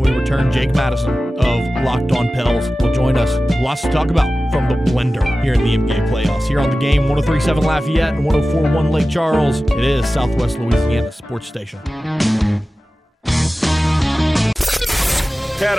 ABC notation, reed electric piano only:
X:1
M:4/4
L:1/16
Q:1/4=87
K:Bblyd
V:1 name="Reed electric piano"
[CDFA]4 z2 [CDFA]3 z2 [CDFA]3 z2 | [CDFA]4 z2 [CDFA]3 z2 [CDFA]3 z2 | [A,^CEG]4 z2 [A,CEG]3 z2 [A,CEG]3 z2 | [A,DFA]4 z2 [A,DFA]2 z3 [A,^CEG]3 [A,DFA]2 |
z16 |]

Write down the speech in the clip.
we return, Jake Madison of Locked On Pels will join us. Lots to talk about from the blender here in the NBA playoffs. Here on the game, 1037 Lafayette and 1041 Lake Charles. It is Southwest Louisiana Sports Station. Had